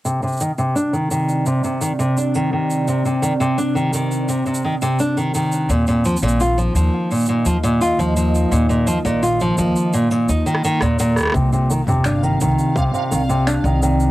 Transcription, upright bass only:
X:1
M:4/4
L:1/16
Q:1/4=85
K:Cm
V:1 name="Upright bass" clef=bass
z16 | z16 | E,,3 B,,,3 E,, z3 E,,3 E,,3 | E,,3 B,,,3 E,, z3 E,, z2 E,,3 |
C,,3 G,,,3 C,, z3 C,,3 C,,3 |]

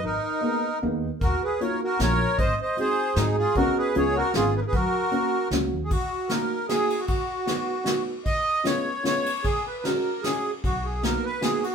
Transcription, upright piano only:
X:1
M:3/4
L:1/8
Q:"Swing" 1/4=153
K:F#
V:1 name="Upright piano"
z2 [G,A,B,D] z [G,A,B,D] z | z2 [F,A,DE] z [F,A,DE] z | z2 [G,^B,DF] z [G,B,DF] z | [G,B,CF]2 [G,B,CE] z [G,B,CE] z |
z2 [F,A,CF] z [F,A,CF] z | [K:Ebm] z2 [G,B,EG] z [G,B,EG] z | z2 [^F,=B,^D^F] z [F,B,DF] z | z2 [A,CDF] z [A,CDF] z |
z2 [G,A,DG] z [G,A,DG] z | z2 [^A,=B,^D^F] z [A,B,DF] z |]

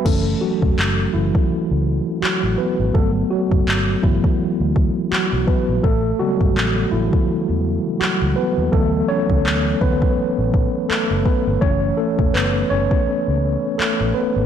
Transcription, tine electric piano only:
X:1
M:4/4
L:1/8
Q:"Swing 16ths" 1/4=83
K:F#phr
V:1 name="Tine electric piano"
A [F,F]2 [E,E]3 [F,F] [B,B] | A [F,F]2 [E,E]3 [F,F] [B,B] | [A,A] [F,F]2 [E,E]3 [F,F] [B,B] | [A,A] [Cc]2 [B,B]3 [A,A] [B,B] |
c [A,A] [B,B] [Cc]2 z [A,A] [B,B] |]
V:2 name="Tine electric piano"
[E,A,C] z6 z | [F,A,B,]3 [F,A,B,] z4 | z [C,G,B,]3 z4 | [E,F,B,] z6 z |
[E,A,C] z6 z |]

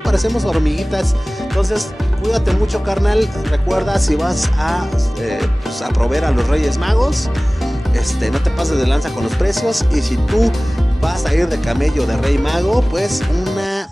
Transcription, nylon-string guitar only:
X:1
M:4/4
L:1/16
Q:"Swing 16ths" 1/4=123
K:Eb
V:1 name="Nylon-string guitar"
C c C z c z2 G F c G C G z c z | F z G E E F z2 F G G z3 B z | C c C z c z2 G F c G C G z c z | F z G E E F z2 F G C z E z C z |
C c C z c B z G F c G C G z c z | F z G E E F z2 F G G z4 z | C c C z c B z G F c G C G z c z |]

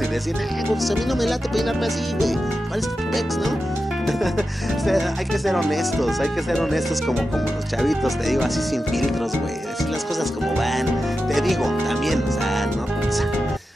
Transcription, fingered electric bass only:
X:1
M:4/4
L:1/8
Q:1/4=194
K:Ab
V:1 name="Fingered electric bass" clef=bass
A,,,3 E,,3 _C,,2- | _C,,3 _F,,3 =A,,,2- | =A,,,3 =E,,3 =D,,2- | =D,,3 G,,,3 C,,2- |
C,,3 G,,3 B,,,2- | B,,,3 E,,3 A,,,2- | A,,,3 F,,,3 B,,,2 | z B,,, B,,, z E,, z2 E,, |
z3 E,,3 A,,,2- | A,,,3 E,,3 D,,2- | D,,3 A,,,3 G,,,2 |]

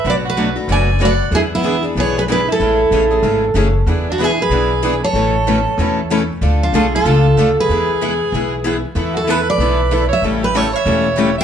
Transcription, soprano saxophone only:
X:1
M:4/4
L:1/8
Q:"Swing" 1/4=189
K:Emix
V:1 name="Soprano saxophone"
B F2 z d2 d2 | E B,2 z G G G E- | E6 z2 | z D E G4 A- |
A6- A z | z D =F F4 G- | G6- G z | z F E B4 c |
z =G A c4 e |]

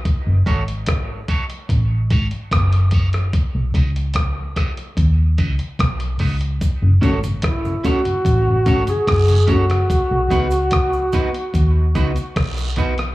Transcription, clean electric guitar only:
X:1
M:4/4
L:1/8
Q:1/4=73
K:F#dor
V:1 name="Clean electric guitar"
z [CFAc] z [CFAc] z [CFAc] z [CFAc] | z [DFBd] z [DFBd] z [DFBd] z [DFBd] | z [CFAc] z [CFAc] z [CFAc] z [CFAc] | z [B,DFB] z [B,DFB] z [B,DFB] z [B,DFB] |]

